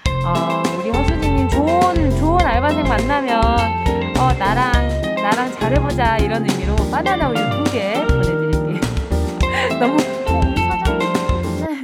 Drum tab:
HH |xxxxxxx-xxxxx-ox|x-x-x-xxx-x-xxox|xxxxxxx-xxxxx-ox|x-x-x-xxx-x-xxox|
SD |--o-o------oo---|---oo-------o--o|-o--o-------o---|--o-oo------o--o|
BD |o------o--o--o--|o------o--o--o--|o------o--o---o-|-------o--o--o--|

HH |xxxxxxx-xxxxx-ox|
SD |----o------oo---|
BD |o------o--o--o--|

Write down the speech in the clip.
어, 우리 허수진님 좋은, 좋은 알바생 만나면, 어, 나랑, 나랑 잘해보자. 이런 의미로 바나나 우유 두 개 보내드릴게요. 너무, 어, 우리 사장님, 나,